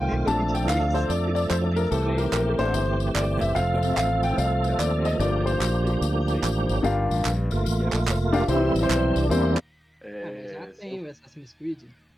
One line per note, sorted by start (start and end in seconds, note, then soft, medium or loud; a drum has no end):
0.00 0.27 D#3 medium
0.00 0.27 A3 medium
0.00 0.27 C4 medium
0.00 0.27 F4 medium
0.00 0.29 G5 medium
0.12 0.25 B1 medium
0.26 0.68 A#1 loud
0.26 1.90 F3 medium
0.26 1.87 A3 medium
0.26 3.52 A3 medium
0.26 1.87 C4 medium
0.26 1.87 D4 medium
0.26 1.90 D4 medium
0.26 1.90 A4 medium
0.26 0.53 A5 loud
0.26 tambourine medium
0.55 0.68 G5 medium
0.55 tambourine medium
0.68 1.03 D2 medium
0.68 0.96 F5 loud
0.68 clap medium
0.68 tambourine medium
0.94 1.10 C5 medium
0.94 tambourine medium
1.09 1.44 F2 medium
1.09 1.33 D5 medium
1.09 tambourine medium
1.35 1.40 D5 loud
1.35 tambourine medium
1.50 1.85 F2 medium
1.50 1.56 C5 medium
1.50 clap medium
1.50 tambourine medium
1.76 1.92 A#4 loud
1.76 tambourine medium
1.91 2.26 C2 loud
1.91 3.54 E3 medium
1.91 5.16 C4 medium
1.91 3.54 G4 medium
1.91 2.16 A4 medium
1.91 tambourine medium
2.18 2.31 A#4 medium
2.18 tambourine medium
2.32 2.55 A#1 medium
2.32 2.60 A#4 medium
2.32 clap medium
2.32 tambourine medium
2.58 2.71 A1 medium
2.58 2.83 A#3 medium
2.58 2.83 D4 soft
2.58 2.83 E4 medium
2.58 2.97 C5 loud
2.58 tambourine soft
2.74 3.08 G1 loud
2.74 tambourine loud
3.00 tambourine medium
3.14 3.37 G1 medium
3.14 3.39 D5 medium
3.14 clap loud
3.14 tambourine medium
3.41 3.54 F#1 medium
3.41 3.54 E5 medium
3.41 tambourine medium
3.55 3.91 F1 loud
3.55 6.80 F3 medium
3.55 5.18 A3 medium
3.55 5.18 A4 medium
3.55 3.94 F5 loud
3.55 tambourine medium
3.81 4.34 A3 medium
3.81 4.35 C4 medium
3.81 4.35 F4 medium
3.81 tambourine medium
3.93 3.96 E5 medium
3.97 4.32 A1 medium
3.97 4.24 F5 loud
3.97 clap medium
3.97 tambourine medium
4.23 4.38 G5 medium
4.23 tambourine medium
4.38 4.73 C2 loud
4.38 4.76 F5 medium
4.38 tambourine medium
4.64 tambourine medium
4.79 5.13 D#2 medium
4.79 5.06 D5 medium
4.79 clap medium
4.79 tambourine medium
5.05 5.20 D#5 medium
5.05 tambourine medium
5.19 5.54 G1 loud
5.19 5.50 A3 medium
5.19 5.50 A#3 medium
5.19 6.83 A#3 medium
5.19 6.83 D4 medium
5.19 5.51 F4 medium
5.19 6.83 G4 medium
5.19 5.47 D5 medium
5.19 tambourine medium
5.46 5.98 C5 medium
5.46 tambourine medium
5.60 5.95 A#1 medium
5.60 clap medium
5.60 tambourine medium
5.87 tambourine soft
6.01 6.37 D2 medium
6.01 tambourine medium
6.28 tambourine medium
6.43 6.65 A1 medium
6.43 clap loud
6.43 tambourine medium
6.69 6.82 G#1 medium
6.69 tambourine medium
6.83 7.06 G1 loud
6.83 7.47 G2 medium
6.83 7.27 D4 medium
6.83 7.28 F4 medium
6.83 7.28 G4 medium
6.83 7.28 A#4 medium
6.83 7.28 F5 medium
6.83 tambourine medium
7.11 7.23 A1 loud
7.11 tambourine medium
7.25 7.48 A#1 medium
7.25 clap medium
7.25 tambourine medium
7.51 7.64 G1 medium
7.51 8.44 A3 medium
7.51 8.44 A#3 medium
7.51 8.44 F4 medium
7.51 tambourine medium
7.66 7.89 A1 loud
7.66 tambourine medium
7.92 8.05 A#1 medium
7.92 clap medium
7.92 tambourine medium
8.07 8.42 F1 medium
8.07 clap loud
8.07 tambourine medium
8.32 8.41 D4 loud
8.32 8.49 D4 loud
8.32 8.41 F4 medium
8.32 8.41 G4 medium
8.32 8.41 A#4 medium
8.32 8.42 F5 loud
8.32 tambourine medium
8.47 8.71 C2 loud
8.47 9.12 C3 medium
8.47 8.82 E3 medium
8.47 8.81 G3 medium
8.47 8.82 C4 loud
8.47 8.69 E4 medium
8.47 8.80 E4 medium
8.47 8.69 G4 medium
8.47 8.70 C5 medium
8.47 tambourine medium
8.75 8.87 A1 medium
8.75 tambourine medium
8.81 9.28 E3 medium
8.81 9.27 G3 medium
8.81 9.17 C4 loud
8.81 9.20 E4 medium
8.81 9.21 G4 medium
8.81 9.21 C5 medium
8.89 9.12 B1 loud
8.89 clap loud
8.89 tambourine loud
9.16 9.28 C2 medium
9.16 9.30 D4 loud
9.16 tambourine medium
9.29 9.61 E2 loud
9.29 9.61 E3 medium
9.29 9.61 G3 medium
9.29 9.51 A#3 medium
9.29 9.61 A#3 medium
9.29 9.51 C4 medium
9.29 9.61 C4 loud
9.29 9.61 D4 medium
9.29 9.51 E4 medium
9.29 9.61 E4 medium
9.29 9.52 G4 medium
9.29 9.52 C5 medium
9.29 tambourine medium
9.56 9.61 A#3 medium
9.56 9.61 C4 medium
9.56 9.61 E4 medium
9.56 9.61 G4 medium
9.56 9.61 D5 medium
9.56 clap medium
9.56 tambourine medium